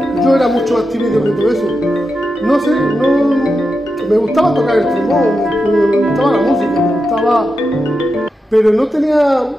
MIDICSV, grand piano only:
0, 0, Header, 1, 2, 480
1, 0, Start_track
1, 0, Tempo, 550459
1, 855, Time_signature, 3, 2, 24, 8
1, 7225, End_track
2, 0, Start_track
2, 0, Title_t, "Grand piano"
2, 0, Program_c, 0, 0
2, 137, Note_on_c, 0, 53, 72
2, 292, Note_off_c, 0, 53, 0
2, 974, Note_on_c, 0, 50, 55
2, 1131, Note_off_c, 0, 50, 0
2, 1338, Note_on_c, 0, 57, 53
2, 1492, Note_off_c, 0, 57, 0
2, 1581, Note_on_c, 0, 53, 71
2, 1733, Note_off_c, 0, 53, 0
2, 2423, Note_on_c, 0, 50, 56
2, 2574, Note_off_c, 0, 50, 0
2, 2774, Note_on_c, 0, 57, 56
2, 2931, Note_off_c, 0, 57, 0
2, 3018, Note_on_c, 0, 53, 72
2, 3172, Note_off_c, 0, 53, 0
2, 3856, Note_on_c, 0, 50, 62
2, 4011, Note_off_c, 0, 50, 0
2, 4214, Note_on_c, 0, 60, 58
2, 4371, Note_off_c, 0, 60, 0
2, 4453, Note_on_c, 0, 53, 77
2, 4610, Note_off_c, 0, 53, 0
2, 5301, Note_on_c, 0, 50, 63
2, 5453, Note_off_c, 0, 50, 0
2, 5660, Note_on_c, 0, 60, 63
2, 5813, Note_off_c, 0, 60, 0
2, 5904, Note_on_c, 0, 53, 78
2, 6054, Note_off_c, 0, 53, 0
2, 6736, Note_on_c, 0, 50, 64
2, 6891, Note_off_c, 0, 50, 0
2, 7094, Note_on_c, 0, 57, 68
2, 7225, Note_off_c, 0, 57, 0
2, 7225, End_track
0, 0, End_of_file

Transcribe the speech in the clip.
Yo era mucho más tímido que todo eso. No sé, no. Me gustaba tocar el trombón, me, me gustaba la música, me gustaba. Pero no tenía,